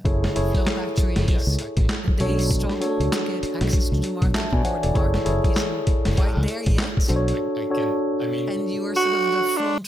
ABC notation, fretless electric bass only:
X:1
M:4/4
L:1/16
Q:"Swing 16ths" 1/4=98
K:F#m
V:1 name="Fretless electric bass" clef=bass
F,,,2 F,,, z4 F,,, z C,, z A,,, z2 B,,,2- | B,,,2 z C,, z3 B,,, z C,, z B,,, z B,, z E,,, | F,,,2 F,,, z4 F,,, z C,, z A,,, z2 B,,,2 | z16 |]